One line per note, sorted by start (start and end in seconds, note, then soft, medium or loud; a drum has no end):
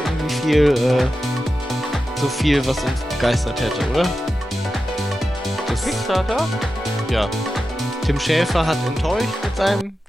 0.00 0.15 A3 loud
0.00 0.29 C#4 medium
0.00 0.15 G4 medium
0.00 0.29 G4 medium
0.00 0.15 A4 medium
0.00 0.15 B4 medium
0.00 0.26 B4 medium
0.00 0.15 C#5 medium
0.00 0.15 F#5 loud
0.00 0.27 G5 medium
0.00 4.94 B5 medium
0.00 0.27 C#6 medium
0.00 0.26 F#6 medium
0.05 0.16 A1 medium
0.05 kick loud
0.05 snare loud
0.05 clap loud
0.05 closed hi-hat medium
0.05 ride medium
0.05 tambourine medium
0.05 shaker soft
0.19 0.50 B3 loud
0.19 0.50 F#4 medium
0.19 0.50 A4 medium
0.19 0.50 B4 loud
0.19 0.50 D5 loud
0.19 0.50 F#5 loud
0.19 closed hi-hat soft
0.19 tambourine soft
0.19 shaker soft
0.29 0.39 B2 medium
0.29 4.94 D4 medium
0.29 9.81 B4 medium
0.29 2.38 A5 medium
0.29 2.38 D6 medium
0.29 open hi-hat loud
0.29 ride medium
0.29 tambourine loud
0.29 shaker medium
0.43 3.16 A4 medium
0.43 closed hi-hat soft
0.43 tambourine soft
0.43 shaker soft
0.53 0.62 B1 loud
0.53 0.70 F#4 medium
0.53 0.70 A4 medium
0.53 0.70 B4 medium
0.53 0.70 D5 medium
0.53 0.70 F#5 medium
0.53 kick loud
0.53 closed hi-hat medium
0.53 ride medium
0.53 tambourine medium
0.53 shaker soft
0.66 closed hi-hat soft
0.66 ride soft
0.66 high woodblock medium
0.66 shaker soft
0.76 0.94 B2 medium
0.76 open hi-hat loud
0.76 ride medium
0.76 tambourine medium
0.76 shaker medium
0.90 1.10 B3 loud
0.90 1.10 F#4 medium
0.90 1.10 A4 medium
0.90 1.10 B4 medium
0.90 1.10 D5 medium
0.90 1.10 F#5 loud
0.90 closed hi-hat soft
0.90 tambourine soft
0.90 shaker soft
0.99 1.09 B1 medium
0.99 kick loud
0.99 snare loud
0.99 clap loud
0.99 closed hi-hat medium
0.99 ride medium
0.99 tambourine medium
0.99 shaker soft
1.13 1.39 B3 loud
1.13 1.39 F#4 medium
1.13 1.39 A4 medium
1.13 1.39 B4 medium
1.13 1.39 D5 medium
1.13 1.39 F#5 loud
1.13 snare soft
1.13 closed hi-hat soft
1.13 tambourine soft
1.23 1.41 B2 loud
1.23 open hi-hat loud
1.23 ride medium
1.23 tambourine loud
1.23 shaker medium
1.37 closed hi-hat soft
1.37 high woodblock medium
1.37 shaker soft
1.46 1.56 B1 loud
1.46 1.68 B3 medium
1.46 1.68 F#4 medium
1.46 1.68 A4 medium
1.46 1.68 B4 medium
1.46 1.68 D5 medium
1.46 1.68 A5 loud
1.46 kick loud
1.46 closed hi-hat medium
1.46 ride medium
1.46 tambourine medium
1.46 shaker soft
1.60 snare soft
1.60 closed hi-hat soft
1.60 tambourine soft
1.60 shaker soft
1.70 1.80 B2 loud
1.70 1.97 B3 loud
1.70 1.97 F#4 medium
1.70 1.97 A4 medium
1.70 1.97 B4 medium
1.70 1.97 D5 medium
1.70 1.97 A5 loud
1.70 open hi-hat loud
1.70 ride medium
1.70 tambourine medium
1.70 shaker medium
1.83 snare medium
1.83 clap soft
1.83 closed hi-hat soft
1.83 tambourine soft
1.83 high woodblock medium
1.83 shaker soft
1.93 2.03 B1 loud
1.93 kick loud
1.93 snare loud
1.93 clap loud
1.93 closed hi-hat medium
1.93 ride medium
1.93 tambourine medium
1.93 shaker soft
2.07 2.38 B3 loud
2.07 2.38 F#4 medium
2.07 2.38 A4 medium
2.07 2.38 B4 medium
2.07 2.38 D5 medium
2.07 2.38 B5 loud
2.07 closed hi-hat soft
2.07 tambourine soft
2.07 shaker soft
2.16 2.26 B2 medium
2.16 open hi-hat loud
2.16 ride medium
2.16 tambourine medium
2.16 shaker medium
2.30 closed hi-hat soft
2.30 ride soft
2.30 tambourine soft
2.30 shaker soft
2.40 2.50 D2 loud
2.40 2.58 D3 medium
2.40 2.58 F#4 medium
2.40 2.58 A4 medium
2.40 2.58 B4 medium
2.40 2.58 D5 medium
2.40 2.58 E5 medium
2.40 4.26 F#5 medium
2.40 4.26 E6 loud
2.40 kick loud
2.40 closed hi-hat medium
2.40 ride medium
2.40 tambourine medium
2.40 shaker soft
2.53 snare medium
2.53 closed hi-hat soft
2.53 high woodblock medium
2.53 shaker soft
2.58 4.88 E5 medium
2.63 2.81 D1 medium
2.63 4.28 F#4 medium
2.63 open hi-hat loud
2.63 ride medium
2.63 tambourine loud
2.63 shaker medium
2.77 2.97 D3 loud
2.77 2.97 F#4 medium
2.77 2.97 A4 medium
2.77 2.97 B4 medium
2.77 2.97 D5 medium
2.77 2.97 E5 loud
2.77 3.09 E5 loud
2.77 closed hi-hat soft
2.77 tambourine soft
2.77 shaker soft
2.87 2.97 D2 medium
2.87 kick loud
2.87 snare loud
2.87 clap loud
2.87 closed hi-hat medium
2.87 ride medium
2.87 tambourine soft
2.87 shaker soft
3.00 3.26 D3 loud
3.00 3.26 F#4 medium
3.00 3.26 A4 medium
3.00 3.26 B4 medium
3.00 3.26 D5 medium
3.00 3.26 E5 loud
3.00 closed hi-hat soft
3.00 tambourine soft
3.10 3.28 D1 loud
3.10 3.19 D5 medium
3.10 open hi-hat medium
3.10 ride medium
3.10 tambourine loud
3.10 shaker medium
3.23 3.30 D5 medium
3.23 closed hi-hat soft
3.23 tambourine soft
3.23 high woodblock medium
3.23 shaker soft
3.34 3.44 D2 loud
3.34 3.68 D3 medium
3.34 3.68 F#4 medium
3.34 3.68 A4 medium
3.34 3.68 B4 medium
3.34 3.68 D5 medium
3.34 3.68 F#5 loud
3.34 kick loud
3.34 closed hi-hat medium
3.34 ride medium
3.34 tambourine medium
3.34 shaker soft
3.48 closed hi-hat soft
3.48 shaker soft
3.57 3.67 D1 loud
3.57 3.74 D5 loud
3.57 open hi-hat loud
3.57 ride medium
3.57 tambourine medium
3.57 shaker medium
3.71 3.90 D3 loud
3.71 3.90 F#4 medium
3.71 3.90 A4 medium
3.71 3.90 B4 medium
3.71 3.90 D5 medium
3.71 3.90 E5 loud
3.71 snare medium
3.71 closed hi-hat soft
3.71 tambourine soft
3.71 high woodblock medium
3.71 shaker soft
3.80 3.91 D2 medium
3.80 kick loud
3.80 snare loud
3.80 clap loud
3.80 closed hi-hat medium
3.80 ride medium
3.80 tambourine medium
3.80 shaker soft
3.94 4.25 D3 loud
3.94 4.25 F#4 loud
3.94 4.25 A4 medium
3.94 4.25 B4 loud
3.94 4.25 D5 medium
3.94 4.25 E5 loud
3.94 4.02 F#5 medium
3.94 closed hi-hat soft
3.94 tambourine soft
3.94 shaker soft
4.04 4.14 D1 medium
4.04 4.33 E5 medium
4.04 open hi-hat loud
4.04 ride medium
4.04 tambourine medium
4.04 shaker medium
4.18 closed hi-hat soft
4.18 tambourine soft
4.18 shaker soft
4.27 4.37 G1 loud
4.27 4.45 G3 medium
4.27 6.67 B3 medium
4.27 4.45 G4 medium
4.27 4.45 A4 medium
4.27 4.45 B4 medium
4.27 4.45 D5 medium
4.27 4.45 F#5 loud
4.27 5.90 A5 medium
4.27 7.76 F#6 medium
4.27 kick loud
4.27 closed hi-hat loud
4.27 ride medium
4.27 tambourine medium
4.27 shaker soft
4.41 7.79 G4 medium
4.41 closed hi-hat soft
4.41 ride soft
4.41 high woodblock medium
4.41 shaker soft
4.51 4.69 G2 medium
4.51 open hi-hat loud
4.51 ride medium
4.51 tambourine medium
4.51 shaker medium
4.65 4.85 G3 loud
4.65 4.85 G4 medium
4.65 4.85 A4 medium
4.65 4.85 B4 medium
4.65 4.85 D5 medium
4.65 4.85 F#5 loud
4.65 closed hi-hat soft
4.65 tambourine soft
4.65 shaker soft
4.74 4.84 G1 medium
4.74 kick loud
4.74 snare loud
4.74 clap loud
4.74 closed hi-hat medium
4.74 ride medium
4.74 tambourine soft
4.74 shaker soft
4.88 5.14 G3 loud
4.88 5.14 G4 medium
4.88 5.14 A4 medium
4.88 5.09 B4 loud
4.88 5.14 B4 medium
4.88 5.14 D5 medium
4.88 5.14 F#5 loud
4.88 6.68 A5 loud
4.88 snare soft
4.88 closed hi-hat soft
4.88 tambourine soft
4.97 5.16 G2 loud
4.97 open hi-hat medium
4.97 ride medium
4.97 tambourine medium
4.97 shaker medium
5.11 5.19 D5 loud
5.11 closed hi-hat soft
5.11 tambourine soft
5.11 high woodblock medium
5.11 shaker soft
5.21 5.31 G1 loud
5.21 5.55 G3 medium
5.21 5.55 G4 medium
5.21 5.55 A4 medium
5.21 5.55 B4 medium
5.21 5.55 D5 medium
5.21 5.88 E5 medium
5.21 5.55 G5 loud
5.21 kick loud
5.21 closed hi-hat medium
5.21 ride medium
5.21 tambourine medium
5.21 shaker soft
5.35 snare soft
5.35 closed hi-hat soft
5.35 shaker soft
5.44 5.55 G2 loud
5.44 open hi-hat loud
5.44 ride medium
5.44 tambourine medium
5.44 shaker medium
5.58 5.78 G3 loud
5.58 5.78 G4 loud
5.58 5.78 A4 medium
5.58 5.78 B4 medium
5.58 5.78 D5 medium
5.58 5.78 F#5 loud
5.58 snare soft
5.58 clap soft
5.58 closed hi-hat soft
5.58 tambourine soft
5.58 high woodblock medium
5.58 shaker soft
5.68 5.78 G1 medium
5.68 kick loud
5.68 snare loud
5.68 clap loud
5.68 closed hi-hat medium
5.68 ride medium
5.68 tambourine medium
5.68 shaker soft
5.82 6.13 A3 loud
5.82 6.13 G4 medium
5.82 6.13 A4 loud
5.82 6.13 B4 loud
5.82 6.13 C#5 medium
5.82 6.13 F#5 loud
5.82 closed hi-hat soft
5.82 tambourine soft
5.82 shaker soft
5.92 6.02 A2 medium
5.92 7.79 C#4 loud
5.92 7.77 G5 medium
5.92 7.77 C#6 medium
5.92 open hi-hat medium
5.92 ride medium
5.92 tambourine medium
5.92 shaker medium
6.05 closed hi-hat soft
6.05 ride soft
6.05 tambourine soft
6.05 shaker soft
6.15 6.25 A1 loud
6.15 6.33 A3 medium
6.15 6.33 G4 medium
6.15 6.33 A4 medium
6.15 6.33 B4 medium
6.15 6.33 C#5 medium
6.15 6.33 F#5 medium
6.15 kick loud
6.15 closed hi-hat loud
6.15 ride medium
6.15 tambourine medium
6.15 shaker soft
6.29 snare medium
6.29 closed hi-hat soft
6.29 high woodblock medium
6.29 shaker soft
6.38 6.57 A2 medium
6.38 open hi-hat loud
6.38 ride medium
6.38 tambourine medium
6.38 shaker medium
6.46 9.81 B5 medium
6.52 6.72 A3 loud
6.52 6.72 G4 medium
6.52 6.72 A4 medium
6.52 6.72 B4 medium
6.52 6.72 C#5 medium
6.52 6.72 F#5 loud
6.52 closed hi-hat soft
6.52 tambourine soft
6.52 shaker soft
6.62 6.72 A1 medium
6.62 kick loud
6.62 snare loud
6.62 clap loud
6.62 closed hi-hat medium
6.62 ride medium
6.62 tambourine medium
6.62 shaker soft
6.76 7.01 A3 loud
6.76 7.01 G4 medium
6.76 7.01 A4 medium
6.76 7.01 B4 medium
6.76 7.01 C#5 medium
6.76 7.01 F#5 loud
6.76 closed hi-hat soft
6.76 tambourine soft
6.85 7.03 A2 loud
6.85 snare loud
6.85 open hi-hat medium
6.85 ride medium
6.85 tambourine medium
6.85 shaker medium
6.99 closed hi-hat soft
6.99 tambourine soft
6.99 high woodblock medium
6.99 shaker soft
7.09 7.19 A1 loud
7.09 7.43 A3 medium
7.09 7.43 G4 medium
7.09 7.43 A4 medium
7.09 7.43 B4 medium
7.09 7.43 C#5 medium
7.09 7.43 G5 loud
7.09 kick loud
7.09 closed hi-hat medium
7.09 ride medium
7.09 tambourine soft
7.09 shaker soft
7.22 closed hi-hat soft
7.22 shaker soft
7.32 7.42 A2 loud
7.32 open hi-hat loud
7.32 ride medium
7.32 tambourine medium
7.32 shaker medium
7.46 7.65 A3 loud
7.46 7.65 G4 loud
7.46 7.65 A4 medium
7.46 7.65 B4 loud
7.46 7.65 C#5 medium
7.46 7.65 F#5 loud
7.46 snare medium
7.46 closed hi-hat soft
7.46 tambourine soft
7.46 high woodblock medium
7.46 shaker soft
7.56 7.66 A1 loud
7.56 kick loud
7.56 snare loud
7.56 clap loud
7.56 closed hi-hat loud
7.56 ride medium
7.56 tambourine medium
7.56 shaker soft
7.69 8.00 B3 loud
7.69 8.00 F#4 loud
7.69 8.00 A4 loud
7.69 8.00 B4 medium
7.69 8.00 D5 loud
7.69 8.00 F#5 loud
7.69 closed hi-hat soft
7.69 tambourine soft
7.69 shaker soft
7.79 7.89 B2 medium
7.79 8.96 D4 medium
7.79 8.95 A5 medium
7.79 8.95 D6 medium
7.79 open hi-hat medium
7.79 ride medium
7.79 tambourine medium
7.79 shaker medium
7.92 closed hi-hat soft
7.92 tambourine soft
7.92 shaker soft
8.02 8.12 B1 loud
8.02 8.20 B3 medium
8.02 8.20 F#4 medium
8.02 8.20 A4 medium
8.02 8.20 B4 medium
8.02 8.20 D5 medium
8.02 8.20 F#5 loud
8.02 kick loud
8.02 closed hi-hat loud
8.02 ride medium
8.02 tambourine soft
8.02 shaker soft
8.07 9.81 A4 medium
8.16 closed hi-hat soft
8.16 ride soft
8.16 tambourine soft
8.16 high woodblock medium
8.16 shaker soft
8.25 8.44 B2 medium
8.25 open hi-hat loud
8.25 ride medium
8.25 tambourine medium
8.25 shaker medium
8.40 8.60 B3 medium
8.40 8.60 F#4 medium
8.40 8.60 A4 medium
8.40 8.60 B4 medium
8.40 8.60 D5 medium
8.40 8.60 F#5 loud
8.40 closed hi-hat soft
8.40 tambourine soft
8.40 shaker soft
8.49 8.59 B1 medium
8.49 kick loud
8.49 snare loud
8.49 clap loud
8.49 closed hi-hat loud
8.49 ride medium
8.49 tambourine soft
8.49 shaker soft
8.62 8.89 B3 medium
8.62 8.89 F#4 medium
8.62 8.89 A4 medium
8.62 8.89 B4 medium
8.62 8.89 D5 medium
8.62 8.89 F#5 loud
8.62 snare soft
8.62 closed hi-hat soft
8.62 tambourine soft
8.62 shaker soft
8.72 8.91 B2 loud
8.72 open hi-hat medium
8.72 ride medium
8.72 tambourine medium
8.72 shaker medium
8.86 closed hi-hat soft
8.86 tambourine soft
8.86 high woodblock medium
8.86 shaker soft
8.96 9.14 A1 loud
8.96 9.18 A3 medium
8.96 9.81 C#4 medium
8.96 9.18 G4 medium
8.96 9.18 A4 medium
8.96 9.18 B4 medium
8.96 9.18 C#5 medium
8.96 9.18 F#5 loud
8.96 9.81 G5 medium
8.96 9.81 C#6 medium
8.96 kick loud
8.96 closed hi-hat medium
8.96 ride medium
8.96 tambourine soft
8.96 shaker soft
9.10 snare soft
9.10 closed hi-hat soft
9.10 shaker soft
9.20 9.30 A2 loud
9.20 9.47 A3 loud
9.20 9.47 G4 medium
9.20 9.47 A4 medium
9.20 9.47 B4 medium
9.20 9.47 C#5 medium
9.20 9.47 F#5 loud
9.20 open hi-hat loud
9.20 ride medium
9.20 tambourine loud
9.20 shaker medium
9.33 snare medium
9.33 clap soft
9.33 closed hi-hat soft
9.33 tambourine soft
9.33 high woodblock medium
9.33 shaker soft
9.43 9.53 A1 loud
9.43 kick loud
9.43 snare loud
9.43 clap loud
9.43 closed hi-hat loud
9.43 ride medium
9.43 tambourine medium
9.43 shaker soft
9.57 9.81 A3 loud
9.57 9.81 G4 medium
9.57 9.81 A4 medium
9.57 9.81 B4 medium
9.57 9.81 C#5 medium
9.57 9.81 G5 loud
9.57 closed hi-hat soft
9.57 tambourine soft
9.57 shaker soft
9.66 9.81 A2 loud
9.66 open hi-hat medium
9.66 ride medium
9.66 tambourine loud
9.66 shaker medium